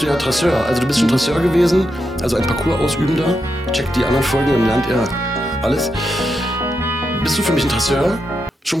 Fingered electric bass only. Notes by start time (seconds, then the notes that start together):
0.04 C#2
0.46 D#2
0.88 C#2
1.31 C#2
1.73 C#2
2.15 E1
2.40 F1
2.57 F#1
2.82 G#1
2.99 A#1
3.42 C#2
3.84 F1
4.08 F#1
4.25 G1
4.50 A#1
4.67 B1
5.11 A#1
5.52 C#2
5.77 B1
5.94 G#1
6.19 A#1
6.37 B1
6.78 D#2
7.21 D#2
7.62 C#2
7.87 B1
8.04 A#1